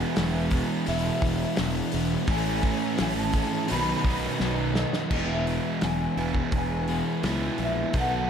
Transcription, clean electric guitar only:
0.00 0.88 G#5 loud
0.88 2.30 E5 medium
2.31 3.02 G#5 loud
3.02 3.13 G#5 loud
3.13 3.71 A5 loud
3.72 4.73 B5 loud
4.76 5.13 D#5 medium
5.13 5.24 D#5 medium
5.24 5.83 E5 medium
5.84 6.56 G#5 medium
6.57 7.63 G#5 medium
7.64 7.98 E5 medium
7.98 8.29 F#5 medium

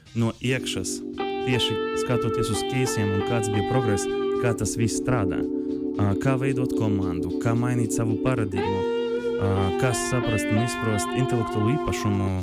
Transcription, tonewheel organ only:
0.46 4.46 B3 soft
0.46 4.46 D4 soft
0.46 4.46 F4 soft
0.46 4.46 G4 soft
4.51 8.48 C4 soft
4.51 8.48 D4 soft
4.51 8.48 F#4 soft
4.51 8.48 A4 soft
8.52 12.28 B3 medium
8.52 12.28 F4 medium
8.52 12.28 G4 medium
8.52 12.28 A5 medium

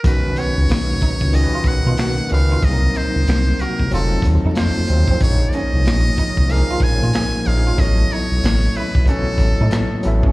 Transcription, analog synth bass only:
0.05 0.30 B1 loud
0.57 0.67 C#2 medium
0.70 0.95 B1 loud
1.22 1.47 C#2 medium
1.65 1.81 B1 loud
1.86 1.96 B2 loud
2.31 2.56 C#2 medium
2.63 2.88 C2 loud
3.15 3.25 C#2 medium
3.28 3.53 C2 loud
3.80 3.89 C2 loud
3.93 4.18 F1 loud
4.23 4.39 D#2 loud
4.45 4.70 F2 loud
4.90 5.05 D#2 loud
5.08 5.18 F2 loud
5.21 5.46 A#1 loud
5.73 5.87 C2 medium
5.86 6.11 A#1 loud
6.38 6.63 C2 medium
6.81 6.97 A#1 loud
7.02 7.12 A#2 loud
7.47 7.72 A#1 loud
7.79 8.04 A1 loud
8.31 8.41 B1 medium
8.43 8.69 A1 loud
8.96 9.21 B1 medium
9.39 9.55 A1 loud
9.61 9.70 A2 loud
10.05 10.30 A1 loud

